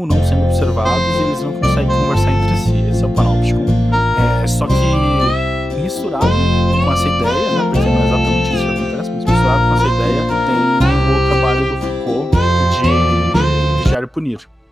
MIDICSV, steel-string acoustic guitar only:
0, 0, Header, 1, 2, 480
1, 0, Start_track
1, 0, Key_signature, -1, "major"
1, 0, Tempo, 509338
1, 93, Time_signature, 3, 2, 24, 8
1, 13143, End_track
2, 0, Start_track
2, 0, Title_t, "Steel-string acoustic guitar"
2, 0, Program_c, 0, 25
2, 95, Note_on_c, 0, 41, 72
2, 98, Note_on_c, 0, 48, 80
2, 102, Note_on_c, 0, 53, 81
2, 102, Note_on_c, 0, 57, 76
2, 108, Note_on_c, 0, 60, 78
2, 114, Note_on_c, 0, 65, 84
2, 561, Note_off_c, 0, 53, 0
2, 565, Note_off_c, 0, 57, 0
2, 565, Note_on_c, 0, 53, 53
2, 573, Note_off_c, 0, 60, 0
2, 575, Note_off_c, 0, 41, 0
2, 576, Note_on_c, 0, 57, 65
2, 577, Note_off_c, 0, 48, 0
2, 584, Note_on_c, 0, 60, 58
2, 589, Note_off_c, 0, 65, 0
2, 592, Note_on_c, 0, 65, 64
2, 791, Note_off_c, 0, 65, 0
2, 802, Note_on_c, 0, 65, 35
2, 804, Note_off_c, 0, 60, 0
2, 810, Note_off_c, 0, 53, 0
2, 812, Note_off_c, 0, 57, 0
2, 815, Note_on_c, 0, 60, 42
2, 823, Note_on_c, 0, 57, 36
2, 828, Note_on_c, 0, 53, 33
2, 1040, Note_off_c, 0, 53, 0
2, 1049, Note_off_c, 0, 65, 0
2, 1050, Note_off_c, 0, 57, 0
2, 1051, Note_on_c, 0, 53, 49
2, 1055, Note_off_c, 0, 60, 0
2, 1061, Note_on_c, 0, 57, 54
2, 1069, Note_on_c, 0, 60, 61
2, 1074, Note_on_c, 0, 65, 56
2, 1284, Note_off_c, 0, 65, 0
2, 1294, Note_off_c, 0, 53, 0
2, 1295, Note_on_c, 0, 65, 38
2, 1297, Note_off_c, 0, 60, 0
2, 1299, Note_off_c, 0, 57, 0
2, 1309, Note_on_c, 0, 60, 36
2, 1312, Note_on_c, 0, 57, 33
2, 1324, Note_on_c, 0, 53, 32
2, 1536, Note_off_c, 0, 53, 0
2, 1536, Note_off_c, 0, 65, 0
2, 1538, Note_off_c, 0, 60, 0
2, 1539, Note_on_c, 0, 41, 62
2, 1540, Note_off_c, 0, 57, 0
2, 1541, Note_on_c, 0, 48, 63
2, 1547, Note_on_c, 0, 53, 67
2, 1550, Note_on_c, 0, 60, 76
2, 1551, Note_on_c, 0, 57, 75
2, 1553, Note_on_c, 0, 65, 72
2, 2015, Note_off_c, 0, 53, 0
2, 2018, Note_off_c, 0, 41, 0
2, 2019, Note_off_c, 0, 48, 0
2, 2019, Note_on_c, 0, 53, 49
2, 2020, Note_off_c, 0, 57, 0
2, 2024, Note_off_c, 0, 60, 0
2, 2031, Note_on_c, 0, 57, 47
2, 2037, Note_on_c, 0, 60, 60
2, 2040, Note_off_c, 0, 65, 0
2, 2044, Note_on_c, 0, 65, 65
2, 2244, Note_off_c, 0, 65, 0
2, 2253, Note_off_c, 0, 60, 0
2, 2256, Note_on_c, 0, 65, 38
2, 2258, Note_off_c, 0, 53, 0
2, 2264, Note_off_c, 0, 57, 0
2, 2265, Note_on_c, 0, 60, 39
2, 2275, Note_on_c, 0, 57, 36
2, 2281, Note_on_c, 0, 53, 36
2, 2490, Note_off_c, 0, 53, 0
2, 2497, Note_off_c, 0, 65, 0
2, 2499, Note_off_c, 0, 57, 0
2, 2501, Note_on_c, 0, 53, 55
2, 2502, Note_off_c, 0, 60, 0
2, 2510, Note_on_c, 0, 57, 56
2, 2515, Note_on_c, 0, 60, 51
2, 2524, Note_on_c, 0, 65, 59
2, 2731, Note_off_c, 0, 65, 0
2, 2739, Note_off_c, 0, 60, 0
2, 2740, Note_off_c, 0, 53, 0
2, 2742, Note_on_c, 0, 65, 42
2, 2744, Note_off_c, 0, 57, 0
2, 2750, Note_on_c, 0, 60, 41
2, 2759, Note_on_c, 0, 57, 37
2, 2766, Note_on_c, 0, 53, 36
2, 2973, Note_off_c, 0, 53, 0
2, 2979, Note_on_c, 0, 46, 73
2, 2981, Note_off_c, 0, 65, 0
2, 2982, Note_off_c, 0, 57, 0
2, 2984, Note_on_c, 0, 53, 71
2, 2985, Note_off_c, 0, 60, 0
2, 2986, Note_on_c, 0, 58, 84
2, 2990, Note_on_c, 0, 62, 89
2, 2995, Note_on_c, 0, 65, 83
2, 3446, Note_off_c, 0, 53, 0
2, 3455, Note_off_c, 0, 58, 0
2, 3458, Note_on_c, 0, 53, 58
2, 3459, Note_off_c, 0, 46, 0
2, 3465, Note_off_c, 0, 62, 0
2, 3466, Note_on_c, 0, 58, 61
2, 3467, Note_off_c, 0, 65, 0
2, 3476, Note_on_c, 0, 62, 69
2, 3482, Note_on_c, 0, 65, 67
2, 3689, Note_off_c, 0, 65, 0
2, 3699, Note_off_c, 0, 53, 0
2, 3700, Note_on_c, 0, 65, 39
2, 3703, Note_off_c, 0, 58, 0
2, 3705, Note_off_c, 0, 62, 0
2, 3717, Note_on_c, 0, 62, 37
2, 3940, Note_off_c, 0, 65, 0
2, 3942, Note_on_c, 0, 53, 54
2, 3948, Note_off_c, 0, 62, 0
2, 3951, Note_on_c, 0, 58, 54
2, 3960, Note_on_c, 0, 62, 59
2, 3967, Note_on_c, 0, 65, 57
2, 4421, Note_off_c, 0, 53, 0
2, 4424, Note_on_c, 0, 48, 74
2, 4426, Note_off_c, 0, 58, 0
2, 4428, Note_on_c, 0, 55, 82
2, 4429, Note_off_c, 0, 62, 0
2, 4433, Note_on_c, 0, 60, 76
2, 4433, Note_on_c, 0, 64, 78
2, 4434, Note_off_c, 0, 65, 0
2, 4440, Note_on_c, 0, 67, 79
2, 4885, Note_off_c, 0, 55, 0
2, 4897, Note_on_c, 0, 55, 61
2, 4899, Note_off_c, 0, 60, 0
2, 4903, Note_off_c, 0, 48, 0
2, 4903, Note_off_c, 0, 64, 0
2, 4910, Note_off_c, 0, 67, 0
2, 4911, Note_on_c, 0, 60, 61
2, 4914, Note_on_c, 0, 64, 63
2, 4922, Note_on_c, 0, 67, 54
2, 5361, Note_off_c, 0, 55, 0
2, 5371, Note_off_c, 0, 60, 0
2, 5372, Note_on_c, 0, 55, 54
2, 5380, Note_off_c, 0, 64, 0
2, 5382, Note_on_c, 0, 60, 59
2, 5387, Note_off_c, 0, 67, 0
2, 5392, Note_on_c, 0, 64, 61
2, 5399, Note_on_c, 0, 67, 54
2, 5602, Note_off_c, 0, 67, 0
2, 5613, Note_off_c, 0, 64, 0
2, 5613, Note_on_c, 0, 67, 42
2, 5616, Note_off_c, 0, 55, 0
2, 5621, Note_off_c, 0, 60, 0
2, 5624, Note_on_c, 0, 64, 43
2, 5634, Note_on_c, 0, 60, 33
2, 5850, Note_on_c, 0, 48, 81
2, 5851, Note_on_c, 0, 41, 78
2, 5853, Note_off_c, 0, 60, 0
2, 5857, Note_off_c, 0, 67, 0
2, 5857, Note_on_c, 0, 53, 76
2, 5858, Note_on_c, 0, 57, 84
2, 5861, Note_off_c, 0, 64, 0
2, 5863, Note_on_c, 0, 65, 78
2, 5864, Note_on_c, 0, 60, 83
2, 6326, Note_off_c, 0, 53, 0
2, 6329, Note_off_c, 0, 57, 0
2, 6330, Note_on_c, 0, 53, 56
2, 6335, Note_off_c, 0, 48, 0
2, 6335, Note_off_c, 0, 60, 0
2, 6336, Note_off_c, 0, 41, 0
2, 6340, Note_on_c, 0, 57, 66
2, 6347, Note_on_c, 0, 60, 57
2, 6349, Note_off_c, 0, 65, 0
2, 6353, Note_on_c, 0, 65, 60
2, 6558, Note_off_c, 0, 65, 0
2, 6567, Note_off_c, 0, 60, 0
2, 6569, Note_on_c, 0, 65, 43
2, 6573, Note_off_c, 0, 57, 0
2, 6575, Note_off_c, 0, 53, 0
2, 6579, Note_on_c, 0, 60, 46
2, 6585, Note_on_c, 0, 57, 35
2, 6594, Note_on_c, 0, 53, 37
2, 6798, Note_off_c, 0, 53, 0
2, 6806, Note_off_c, 0, 57, 0
2, 6810, Note_on_c, 0, 53, 57
2, 6815, Note_off_c, 0, 60, 0
2, 6815, Note_off_c, 0, 65, 0
2, 6818, Note_on_c, 0, 57, 57
2, 6827, Note_on_c, 0, 60, 63
2, 6834, Note_on_c, 0, 65, 67
2, 7040, Note_off_c, 0, 65, 0
2, 7049, Note_off_c, 0, 60, 0
2, 7052, Note_on_c, 0, 65, 38
2, 7055, Note_off_c, 0, 53, 0
2, 7059, Note_off_c, 0, 57, 0
2, 7061, Note_on_c, 0, 60, 41
2, 7070, Note_on_c, 0, 57, 35
2, 7075, Note_on_c, 0, 53, 34
2, 7288, Note_off_c, 0, 53, 0
2, 7293, Note_on_c, 0, 41, 85
2, 7295, Note_off_c, 0, 57, 0
2, 7295, Note_on_c, 0, 48, 72
2, 7296, Note_off_c, 0, 65, 0
2, 7298, Note_off_c, 0, 60, 0
2, 7300, Note_on_c, 0, 53, 76
2, 7306, Note_on_c, 0, 57, 84
2, 7308, Note_on_c, 0, 65, 90
2, 7309, Note_on_c, 0, 60, 83
2, 7768, Note_off_c, 0, 57, 0
2, 7769, Note_off_c, 0, 53, 0
2, 7773, Note_on_c, 0, 53, 60
2, 7776, Note_off_c, 0, 41, 0
2, 7778, Note_off_c, 0, 48, 0
2, 7778, Note_off_c, 0, 60, 0
2, 7780, Note_on_c, 0, 57, 59
2, 7789, Note_on_c, 0, 60, 60
2, 7791, Note_off_c, 0, 65, 0
2, 7795, Note_on_c, 0, 65, 71
2, 8003, Note_off_c, 0, 65, 0
2, 8012, Note_off_c, 0, 60, 0
2, 8014, Note_on_c, 0, 65, 54
2, 8016, Note_off_c, 0, 53, 0
2, 8020, Note_off_c, 0, 57, 0
2, 8023, Note_on_c, 0, 60, 47
2, 8032, Note_on_c, 0, 57, 46
2, 8041, Note_on_c, 0, 53, 39
2, 8242, Note_off_c, 0, 53, 0
2, 8253, Note_off_c, 0, 57, 0
2, 8254, Note_on_c, 0, 53, 64
2, 8257, Note_off_c, 0, 65, 0
2, 8261, Note_off_c, 0, 60, 0
2, 8264, Note_on_c, 0, 57, 68
2, 8273, Note_on_c, 0, 60, 67
2, 8277, Note_on_c, 0, 65, 71
2, 8731, Note_off_c, 0, 53, 0
2, 8732, Note_on_c, 0, 46, 79
2, 8740, Note_off_c, 0, 57, 0
2, 8740, Note_off_c, 0, 65, 0
2, 8742, Note_on_c, 0, 53, 72
2, 8743, Note_on_c, 0, 58, 73
2, 8746, Note_off_c, 0, 60, 0
2, 8751, Note_on_c, 0, 62, 85
2, 8751, Note_on_c, 0, 65, 90
2, 9201, Note_off_c, 0, 53, 0
2, 9211, Note_off_c, 0, 58, 0
2, 9212, Note_on_c, 0, 53, 61
2, 9215, Note_off_c, 0, 46, 0
2, 9222, Note_off_c, 0, 62, 0
2, 9223, Note_on_c, 0, 58, 59
2, 9225, Note_off_c, 0, 65, 0
2, 9233, Note_on_c, 0, 62, 56
2, 9239, Note_on_c, 0, 65, 67
2, 9450, Note_off_c, 0, 65, 0
2, 9456, Note_off_c, 0, 53, 0
2, 9460, Note_off_c, 0, 62, 0
2, 9461, Note_off_c, 0, 58, 0
2, 9461, Note_on_c, 0, 65, 52
2, 9471, Note_on_c, 0, 62, 41
2, 9487, Note_on_c, 0, 58, 34
2, 9693, Note_off_c, 0, 58, 0
2, 9693, Note_on_c, 0, 53, 62
2, 9700, Note_off_c, 0, 62, 0
2, 9700, Note_off_c, 0, 65, 0
2, 9704, Note_on_c, 0, 58, 55
2, 9711, Note_on_c, 0, 62, 60
2, 9719, Note_on_c, 0, 65, 64
2, 9928, Note_off_c, 0, 65, 0
2, 9936, Note_off_c, 0, 53, 0
2, 9939, Note_off_c, 0, 62, 0
2, 9939, Note_on_c, 0, 65, 48
2, 9941, Note_off_c, 0, 58, 0
2, 9951, Note_on_c, 0, 62, 40
2, 9963, Note_on_c, 0, 58, 35
2, 10179, Note_off_c, 0, 65, 0
2, 10180, Note_on_c, 0, 48, 76
2, 10184, Note_off_c, 0, 62, 0
2, 10186, Note_off_c, 0, 58, 0
2, 10186, Note_on_c, 0, 55, 86
2, 10190, Note_on_c, 0, 60, 76
2, 10194, Note_on_c, 0, 64, 85
2, 10195, Note_on_c, 0, 67, 81
2, 10644, Note_off_c, 0, 55, 0
2, 10655, Note_on_c, 0, 55, 53
2, 10659, Note_off_c, 0, 48, 0
2, 10661, Note_off_c, 0, 60, 0
2, 10663, Note_off_c, 0, 64, 0
2, 10665, Note_on_c, 0, 60, 60
2, 10667, Note_off_c, 0, 67, 0
2, 10674, Note_on_c, 0, 64, 66
2, 10682, Note_on_c, 0, 67, 67
2, 10880, Note_off_c, 0, 67, 0
2, 10892, Note_off_c, 0, 64, 0
2, 10892, Note_on_c, 0, 67, 51
2, 10897, Note_off_c, 0, 55, 0
2, 10902, Note_off_c, 0, 60, 0
2, 10903, Note_on_c, 0, 64, 49
2, 10914, Note_on_c, 0, 60, 40
2, 11129, Note_off_c, 0, 60, 0
2, 11129, Note_on_c, 0, 55, 63
2, 11135, Note_off_c, 0, 67, 0
2, 11137, Note_off_c, 0, 64, 0
2, 11140, Note_on_c, 0, 60, 62
2, 11148, Note_on_c, 0, 64, 71
2, 11154, Note_on_c, 0, 67, 66
2, 11360, Note_off_c, 0, 67, 0
2, 11371, Note_on_c, 0, 67, 46
2, 11374, Note_off_c, 0, 55, 0
2, 11374, Note_off_c, 0, 64, 0
2, 11379, Note_off_c, 0, 60, 0
2, 11386, Note_on_c, 0, 64, 42
2, 11397, Note_on_c, 0, 60, 45
2, 11614, Note_on_c, 0, 41, 75
2, 11615, Note_off_c, 0, 67, 0
2, 11617, Note_off_c, 0, 60, 0
2, 11620, Note_on_c, 0, 48, 77
2, 11622, Note_off_c, 0, 64, 0
2, 11623, Note_on_c, 0, 53, 79
2, 11629, Note_on_c, 0, 60, 75
2, 11629, Note_on_c, 0, 65, 71
2, 11636, Note_on_c, 0, 69, 88
2, 12087, Note_off_c, 0, 53, 0
2, 12096, Note_off_c, 0, 41, 0
2, 12098, Note_on_c, 0, 53, 52
2, 12099, Note_off_c, 0, 48, 0
2, 12103, Note_off_c, 0, 65, 0
2, 12104, Note_off_c, 0, 60, 0
2, 12107, Note_off_c, 0, 69, 0
2, 12108, Note_on_c, 0, 60, 58
2, 12116, Note_on_c, 0, 65, 61
2, 12122, Note_on_c, 0, 69, 59
2, 12322, Note_off_c, 0, 69, 0
2, 12330, Note_off_c, 0, 65, 0
2, 12333, Note_on_c, 0, 69, 45
2, 12337, Note_off_c, 0, 60, 0
2, 12338, Note_off_c, 0, 53, 0
2, 12341, Note_on_c, 0, 65, 40
2, 12349, Note_on_c, 0, 60, 39
2, 12357, Note_on_c, 0, 53, 33
2, 12562, Note_off_c, 0, 53, 0
2, 12570, Note_off_c, 0, 60, 0
2, 12573, Note_on_c, 0, 53, 61
2, 12575, Note_off_c, 0, 69, 0
2, 12579, Note_off_c, 0, 65, 0
2, 12582, Note_on_c, 0, 60, 64
2, 12590, Note_on_c, 0, 65, 59
2, 12595, Note_on_c, 0, 69, 59
2, 12803, Note_off_c, 0, 69, 0
2, 12811, Note_off_c, 0, 65, 0
2, 12814, Note_on_c, 0, 69, 43
2, 12815, Note_off_c, 0, 53, 0
2, 12819, Note_off_c, 0, 60, 0
2, 12822, Note_on_c, 0, 65, 41
2, 12830, Note_on_c, 0, 60, 36
2, 12837, Note_on_c, 0, 53, 31
2, 13045, Note_off_c, 0, 60, 0
2, 13050, Note_off_c, 0, 53, 0
2, 13051, Note_on_c, 0, 48, 78
2, 13053, Note_on_c, 0, 55, 82
2, 13056, Note_off_c, 0, 69, 0
2, 13056, Note_on_c, 0, 60, 75
2, 13058, Note_off_c, 0, 65, 0
2, 13062, Note_on_c, 0, 64, 83
2, 13067, Note_on_c, 0, 67, 93
2, 13143, Note_off_c, 0, 48, 0
2, 13143, Note_off_c, 0, 55, 0
2, 13143, Note_off_c, 0, 60, 0
2, 13143, Note_off_c, 0, 64, 0
2, 13143, Note_off_c, 0, 67, 0
2, 13143, End_track
0, 0, End_of_file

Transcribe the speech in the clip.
ou não sendo observados e eles não conseguem conversar entre si. Esse é o Panopticon, né? É, só que misturado com essa ideia, né? Porque não é exatamente isso que acontece, mas misturado com essa ideia tem o trabalho do Foucault de vigiar e punir.